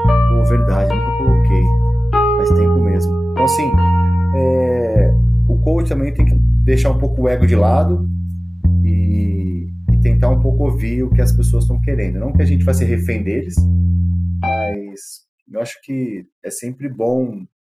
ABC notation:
X:1
M:12/8
L:1/8
Q:3/8=49
K:Bbmix
V:1 name="Clean electric guitar"
d2 B3 A3 B B3- | B3 z8 z | z8 z3 g |]
V:2 name="Fingered electric bass" clef=bass
B,,,3 B,,,3 F,,3 F,,3 | B,,,3 B,,,3 F,,3 F,,3 | B,,,3 B,,,3 F,,3 F,,3 |]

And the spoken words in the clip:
pô, verdade, nunca coloquei. Faz tempo mesmo. Então, assim, é, o coach também tem que deixar um pouco o ego de lado e, e tentar um pouco ouvir o que as pessoas estão querendo. Não que a gente vai ser refém deles, mas eu acho que é sempre bom